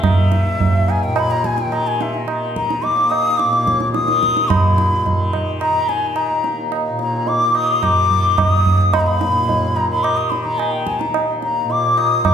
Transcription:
Already playing: tanpura D#2 A#2 D#3
0.04 bansuri E5, tabla na, tabla ge
0.32 tabla te
0.45 tanpura D#2
0.60 tabla tin, tabla ge
0.88 bansuri G#5, tabla na
1.04 tanpura A#2, bansuri G5
1.16 bansuri B5, tabla na
1.31 bansuri A#5
1.44 bansuri G#5, tabla ke
1.58 bansuri G5, tabla te
1.66 tanpura D#3
1.72 bansuri A#5, tabla na
1.87 bansuri G#5
2.01 bansuri E5, tabla te
2.14 bansuri D#5
2.25 tanpura D#3, tabla na
2.56 bansuri A#5, tabla ke
2.70 tabla te
2.83 tanpura D#2, bansuri D6, tabla tin
3.10 bansuri D#6, tabla na
3.38 bansuri D6, tabla te
3.44 tanpura A#2
3.53 tabla te
3.67 tabla ke
3.80 tabla te
3.92 bansuri D#6, tabla te
4.03 tanpura D#3
4.08 tabla te
4.23 tabla ke
4.37 tabla te
4.48 tanpura A#2, bansuri B5, tabla na, tabla ge
4.78 tabla te
5.06 tabla tin, tabla ge
5.10 tanpura D#3
5.33 tabla na
5.61 bansuri A#5, tabla na
5.70 tanpura D#3
5.89 bansuri G#5, tabla te
6.16 bansuri A#5, tabla na
6.29 tanpura D#2
6.44 tabla te
6.72 tabla na
6.89 tanpura A#2
6.99 bansuri A#5, tabla te
7.27 bansuri D6, tabla tin
7.49 tanpura D#3
7.55 bansuri D#6, tabla na
7.83 bansuri D6, tabla na, tabla ge
8.08 tanpura D#3, tabla ge
8.38 bansuri D6, tabla na, tabla ge
8.49 bansuri D#6
8.66 tanpura D#2, tabla ge
8.94 bansuri B5, tabla na, tabla ge
9.00 bansuri A#5
9.06 bansuri B5
9.21 tabla te
9.27 tanpura A#2
9.49 tabla tin, tabla ge
9.76 bansuri A#5, tabla na
9.87 tanpura D#3, bansuri B5
10.03 bansuri D6, tabla na
10.17 bansuri D#6
10.30 bansuri B5, tabla te
10.44 tanpura D#3, bansuri A#5
10.58 bansuri G#5, tabla na
10.71 bansuri G5
10.86 bansuri G#5, tabla ke
10.99 bansuri A#5, tabla te
11.04 tanpura D#2
11.14 tabla na
11.42 bansuri A#5, tabla te
11.64 tanpura A#2
11.70 bansuri D6, tabla tin
11.98 bansuri D#6, tabla na
12.23 tanpura D#3, bansuri D6, tabla na, tabla ge

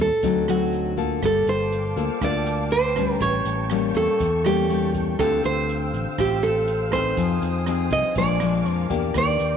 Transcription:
Already playing: nylon-string guitar A2
0.00 fingered electric bass D#2, nylon-string guitar A4
0.23 fingered electric bass D2, nylon-string guitar D3 F#3 C4 D#4, kick, closed hi-hat
0.48 nylon-string guitar F#3 C4 D#4 F#4, cross-stick, closed hi-hat
0.73 closed hi-hat
0.97 nylon-string guitar A#3 F4 A4, kick, closed hi-hat
1.22 fingered electric bass G1, nylon-string guitar G3 A4, string section F5 G5 A5 D6, kick, cross-stick, closed hi-hat
1.46 fingered electric bass G1, nylon-string guitar C5, closed hi-hat
1.72 closed hi-hat
1.96 fingered electric bass D2, nylon-string guitar A#3 F4 A4, closed hi-hat
2.21 fingered electric bass D2, nylon-string guitar D3 A#3 F4 A4 D5, kick, cross-stick, closed hi-hat
2.46 closed hi-hat
2.71 nylon-string guitar C5, closed hi-hat
2.96 nylon-string guitar G3 C#4, kick, cross-stick, closed hi-hat
3.20 fingered electric bass A1, nylon-string guitar A2 C#5, string section A#3 A5 C#6, kick, closed hi-hat
3.45 fingered electric bass A1, closed hi-hat
3.70 nylon-string guitar G3 A#3 C#4, cross-stick, closed hi-hat
3.94 fingered electric bass E2, nylon-string guitar A4, closed hi-hat
4.20 fingered electric bass E2, nylon-string guitar E3, kick, closed hi-hat
4.45 nylon-string guitar G3 A#3 C#4 G4, cross-stick, closed hi-hat
4.70 nylon-string guitar G3 A#3 C#4, closed hi-hat
4.94 kick, closed hi-hat
5.19 fingered electric bass D2, nylon-string guitar D3 C4 F4 G4 A4, string section C5 F5 E6, kick, cross-stick, closed hi-hat
5.44 fingered electric bass D2, nylon-string guitar C5, closed hi-hat
5.69 closed hi-hat
5.93 fingered electric bass A1, closed hi-hat
6.18 fingered electric bass A1, nylon-string guitar A2 C4 F4 G4, kick, cross-stick, closed hi-hat
6.43 nylon-string guitar A4, closed hi-hat
6.68 closed hi-hat
6.92 nylon-string guitar C4 D#4 G#4 C5, kick, cross-stick, closed hi-hat
7.17 fingered electric bass F2, nylon-string guitar F3, string section G#5 D#6, kick, closed hi-hat
7.42 fingered electric bass F2, closed hi-hat
7.67 nylon-string guitar C4 D#4 G#4, cross-stick, closed hi-hat
7.91 fingered electric bass C2, nylon-string guitar D#5, kick, closed hi-hat
8.16 fingered electric bass A#1, nylon-string guitar A#2 F3 G#3 D4 D5, string section A#4 F5 D6, kick, closed hi-hat
8.40 nylon-string guitar F3 G#3 D4, cross-stick, closed hi-hat
8.65 fingered electric bass F2, closed hi-hat
8.69 nylon-string guitar C5
8.90 fingered electric bass E2, nylon-string guitar A#3 D4 G4, kick, closed hi-hat
9.14 fingered electric bass D#2, nylon-string guitar D#3 D5, string section A#4 D5 G5 D6, kick, cross-stick, closed hi-hat
9.39 fingered electric bass D#2, closed hi-hat

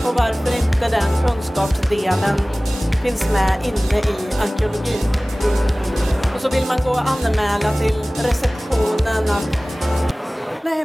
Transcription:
Already playing: tine electric piano F3 C4 D4 A4
0.05 closed hi-hat, shaker
0.17 analog synth bass D2, tine electric piano F3 C4 D4 A4, kick, closed hi-hat, shaker
0.33 closed hi-hat, shaker
0.46 open hi-hat, shaker
0.59 analog synth bass D2, closed hi-hat, shaker
0.73 kick, clap, closed hi-hat, shaker
0.88 closed hi-hat, shaker
1.00 analog synth bass D2, tine electric piano F3 C4 D4 A4, open hi-hat, shaker
1.15 closed hi-hat, shaker
1.28 kick, closed hi-hat, shaker
1.43 closed hi-hat, shaker
1.55 analog synth bass D2, open hi-hat, shaker
1.71 kick, closed hi-hat, shaker
1.83 kick, clap, closed hi-hat, shaker
1.98 closed hi-hat, shaker
2.10 analog synth bass G2, tine electric piano F3 C4 D4 A4, open hi-hat, shaker
2.25 analog synth bass D2, closed hi-hat, shaker
2.37 analog synth bass A1, tine electric piano G3 C4 D4 B4, kick, closed hi-hat, shaker
2.53 closed hi-hat, shaker
2.66 open hi-hat, shaker
2.80 analog synth bass A1, closed hi-hat, shaker
2.92 finger snap, kick, clap, closed hi-hat, shaker
3.08 closed hi-hat, shaker
3.20 analog synth bass A1, tine electric piano G3 C4 D4 B4, finger snap, open hi-hat, shaker
3.36 closed hi-hat, shaker
3.48 kick, closed hi-hat, shaker
3.63 closed hi-hat, shaker
3.76 analog synth bass A1, open hi-hat, shaker
3.91 finger snap, kick, shaker
4.03 kick, clap, closed hi-hat, shaker
4.18 closed hi-hat, shaker
4.31 analog synth bass G1, tine electric piano G3 C4 D4 B4, open hi-hat, shaker
4.46 closed hi-hat, shaker
4.58 analog synth bass A1, tine electric piano G3 C4 D4 B4, kick, closed hi-hat, shaker
4.73 closed hi-hat, shaker
4.86 open hi-hat, shaker
5.01 analog synth bass A1, closed hi-hat, shaker
5.14 finger snap, kick, clap, closed hi-hat, shaker
5.29 closed hi-hat, shaker
5.40 analog synth bass A1, tine electric piano G3 C4 D4 B4, open hi-hat, shaker
5.56 closed hi-hat, shaker
5.69 kick, closed hi-hat, shaker
5.84 closed hi-hat, shaker
5.96 analog synth bass A1, open hi-hat, shaker
6.11 kick, closed hi-hat, shaker
6.24 kick, clap, closed hi-hat, shaker
6.39 closed hi-hat, shaker
6.51 analog synth bass D2, tine electric piano F3 C4 D4 A4, open hi-hat, shaker
6.66 closed hi-hat, shaker
6.78 analog synth bass D2, tine electric piano F3 C4 D4 A4, kick, closed hi-hat, shaker
6.94 closed hi-hat, shaker
7.06 open hi-hat, shaker
7.21 analog synth bass D2, closed hi-hat, shaker
7.34 finger snap, kick, clap, closed hi-hat, shaker
7.49 closed hi-hat, shaker
7.60 analog synth bass D2, tine electric piano F3 C4 D4 A4, finger snap, open hi-hat, shaker
7.76 closed hi-hat, shaker
7.89 kick, closed hi-hat, shaker
8.03 closed hi-hat, shaker
8.15 analog synth bass D2, open hi-hat, shaker
8.31 finger snap, kick, closed hi-hat, shaker
8.43 kick, clap, closed hi-hat, shaker
8.59 closed hi-hat, shaker
8.71 analog synth bass C2, tine electric piano F3 C4 D4 A4, open hi-hat, shaker
8.86 closed hi-hat, shaker
8.98 analog synth bass D2, tine electric piano F3 C4 D4 A4, kick, closed hi-hat, shaker
9.13 closed hi-hat, shaker
9.27 open hi-hat, shaker
9.40 analog synth bass D2, closed hi-hat, shaker
9.53 finger snap, kick, clap, closed hi-hat, shaker
9.69 closed hi-hat, shaker
9.80 analog synth bass D2, tine electric piano F3 C4 D4 A4, open hi-hat, shaker
9.96 closed hi-hat, shaker

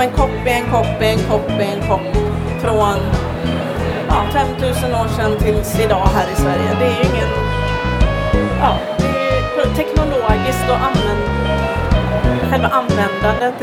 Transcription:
Already playing: clean electric guitar G#2 E3 D#4 B4
0.17 picked electric bass A1, clean electric guitar A2 A4, kick, closed hi-hat
0.34 clean electric guitar A4
0.50 clean electric guitar E4, closed hi-hat
0.66 picked electric bass A1, clean electric guitar B4
0.83 clean electric guitar E3 D#5, closed hi-hat
0.99 picked electric bass A1, clean electric guitar E5
1.16 clean electric guitar C#4, snare, closed hi-hat
1.32 clean electric guitar C#5
1.49 picked electric bass A2, clean electric guitar E3 D#5, closed hi-hat
1.81 picked electric bass F#1, clean electric guitar E4 E5, closed hi-hat
1.97 clean electric guitar C#5
2.13 picked electric bass E1, clean electric guitar E2 G#4, kick, closed hi-hat
2.47 clean electric guitar B4, closed hi-hat
2.63 picked electric bass E1, clean electric guitar E5
2.80 clean electric guitar E3, closed hi-hat
2.95 picked electric bass E1, clean electric guitar C#5
3.12 clean electric guitar B3 B4, kick, snare, closed hi-hat
3.44 picked electric bass E2, clean electric guitar B2 D#5, closed hi-hat
3.62 clean electric guitar C#5
3.76 picked electric bass E1, clean electric guitar D#4 B4, closed hi-hat
4.10 picked electric bass E1, clean electric guitar E2 E3 B3 D#4 G#4, kick, closed hi-hat
4.15 clean electric guitar G#4
4.27 clean electric guitar G#4
4.44 closed hi-hat
4.59 picked electric bass E1, clean electric guitar B4
4.75 clean electric guitar E3 D#5, closed hi-hat
4.91 picked electric bass E1, clean electric guitar E5
5.09 clean electric guitar G#2, high tom
5.25 clean electric guitar C#5, high tom
5.41 picked electric bass E2, clean electric guitar A2 D#5, kick
5.57 kick
5.73 picked electric bass B1, clean electric guitar B2 E5, snare
5.90 clean electric guitar C#5, floor tom
6.00 trumpet A4
6.06 picked electric bass C#2, trumpet G#4, clean electric guitar C#5, kick, crash
6.23 clean electric guitar E5
6.38 picked electric bass C#3, clean electric guitar C#5, kick, ride
6.55 picked electric bass F#2
6.71 clean electric guitar E5, ride
7.03 picked electric bass C#2, clean electric guitar D#5, snare, ride
7.08 trumpet B4
7.21 clean electric guitar C#5
7.35 picked electric bass G#1, clean electric guitar B4, ride
7.52 clean electric guitar D#5
7.68 clean electric guitar E5, ride
7.84 picked electric bass B1
8.00 picked electric bass G#1, clean electric guitar D#5, kick, ride
8.05 trumpet C#5
8.33 picked electric bass G#2, clean electric guitar B4, kick, ride
8.50 picked electric bass B1, clean electric guitar E5
8.65 clean electric guitar D#5, ride
8.99 picked electric bass D#2, clean electric guitar C#5, trumpet D#5, snare, ride
9.30 picked electric bass G#1, clean electric guitar D#5, ride
9.48 clean electric guitar B4
9.64 picked electric bass C#2, clean electric guitar B4, ride
9.96 picked electric bass F#1, trumpet F#4, clean electric guitar C#5, kick, ride
10.13 clean electric guitar E5
10.29 picked electric bass F#2, clean electric guitar C#5, kick, ride
10.45 picked electric bass A#1
10.61 clean electric guitar E5, ride
10.94 picked electric bass F#1, trumpet A#4, clean electric guitar D#5, snare, ride
11.10 clean electric guitar C#5
11.26 picked electric bass C#2, clean electric guitar B4, ride
11.45 clean electric guitar D#5
11.58 ride
11.63 clean electric guitar E5
11.76 picked electric bass E1
11.91 picked electric bass B1, trumpet B4, clean electric guitar D#5, kick, ride
12.24 picked electric bass B2, clean electric guitar B4, kick, ride
12.42 picked electric bass E2, clean electric guitar E5
12.56 clean electric guitar D#5, ride
12.89 picked electric bass F#2, clean electric guitar C#5, trumpet C#5, snare, ride
13.21 picked electric bass B1, clean electric guitar D#5, ride

